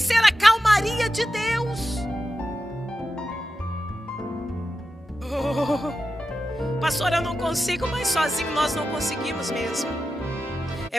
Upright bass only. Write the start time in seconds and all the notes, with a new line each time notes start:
0.00 F2
0.29 D#2
0.48 muted upright bass stroke
0.58 C2
0.87 A1
1.18 A#1
1.47 C2
1.78 B1
2.08 A#1
2.39 A1
2.58 muted upright bass stroke
2.70 C2
2.88 muted upright bass stroke
2.99 D2
3.29 E2
3.59 F2
3.89 A2
4.19 G2
4.30 F2
4.39 D2
4.48 F2
4.79 E2
5.09 D2
5.38 C2
5.67 A#1
5.97 A1
6.28 B1
6.58 C2
6.89 A1
7.19 G1
7.49 B1
7.80 C2
7.99 muted upright bass stroke
8.09 F2
8.39 E2
8.49 C2
8.59 A#1
8.69 G#2
8.99 G2
9.29 F2
9.59 E2
9.89 D2
10.19 C2
10.38 muted upright bass stroke
10.48 F1
10.79 G1